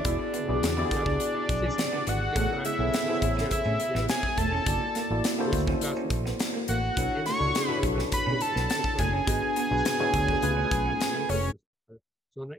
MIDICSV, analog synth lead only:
0, 0, Header, 1, 2, 480
1, 0, Start_track
1, 0, Key_signature, 3, "minor"
1, 0, Tempo, 576369
1, 42, Time_signature, 4, 2, 24, 8
1, 9604, End_track
2, 0, Start_track
2, 0, Title_t, "Analog synth lead"
2, 0, Program_c, 0, 81
2, 0, Note_on_c, 0, 74, 98
2, 1739, Note_on_c, 0, 78, 112
2, 1752, Note_off_c, 0, 74, 0
2, 2206, Note_off_c, 0, 78, 0
2, 2211, Note_on_c, 0, 76, 94
2, 2895, Note_off_c, 0, 76, 0
2, 2933, Note_on_c, 0, 76, 88
2, 3376, Note_off_c, 0, 76, 0
2, 3411, Note_on_c, 0, 80, 97
2, 3647, Note_on_c, 0, 81, 106
2, 3659, Note_off_c, 0, 80, 0
2, 4366, Note_off_c, 0, 81, 0
2, 5571, Note_on_c, 0, 78, 85
2, 6014, Note_off_c, 0, 78, 0
2, 6049, Note_on_c, 0, 85, 116
2, 6390, Note_off_c, 0, 85, 0
2, 6390, Note_on_c, 0, 83, 116
2, 6493, Note_off_c, 0, 83, 0
2, 6774, Note_on_c, 0, 83, 102
2, 7010, Note_on_c, 0, 81, 97
2, 7022, Note_off_c, 0, 83, 0
2, 7244, Note_off_c, 0, 81, 0
2, 7249, Note_on_c, 0, 81, 94
2, 7469, Note_off_c, 0, 81, 0
2, 7489, Note_on_c, 0, 80, 120
2, 9407, Note_on_c, 0, 73, 92
2, 9419, Note_off_c, 0, 80, 0
2, 9604, Note_off_c, 0, 73, 0
2, 9604, End_track
0, 0, End_of_file